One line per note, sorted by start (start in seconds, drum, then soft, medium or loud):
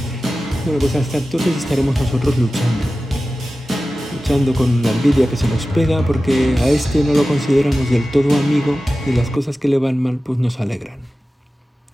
0.23 snare loud
0.23 closed hi-hat medium
0.39 snare soft
0.51 kick medium
0.51 closed hi-hat medium
0.80 kick loud
0.80 closed hi-hat medium
1.10 closed hi-hat medium
1.38 snare loud
1.38 closed hi-hat medium
1.67 closed hi-hat medium
1.96 kick loud
1.96 closed hi-hat medium
2.25 kick medium
2.25 closed hi-hat medium
2.53 snare loud
2.53 closed hi-hat medium
2.82 kick medium
2.82 closed hi-hat medium
3.11 kick loud
3.11 closed hi-hat medium
3.40 closed hi-hat medium
3.69 snare loud
3.69 closed hi-hat loud
3.98 closed hi-hat medium
4.26 kick loud
4.26 closed hi-hat medium
4.55 kick medium
4.55 closed hi-hat medium
4.83 snare loud
4.83 closed hi-hat loud
4.99 snare soft
5.12 kick medium
5.12 closed hi-hat medium
5.41 kick loud
5.41 snare medium
5.55 kick medium
5.70 mid tom medium
5.84 kick medium
5.99 mid tom medium
6.14 mid tom medium
6.29 snare medium
6.42 floor tom medium
6.57 kick loud
6.57 crash loud
6.86 kick medium
7.15 snare loud
7.15 ride bell medium
7.31 snare soft
7.72 kick loud
7.72 ride bell medium
8.30 snare loud
8.30 ride bell medium
8.87 kick loud
8.87 ride bell medium
9.16 kick medium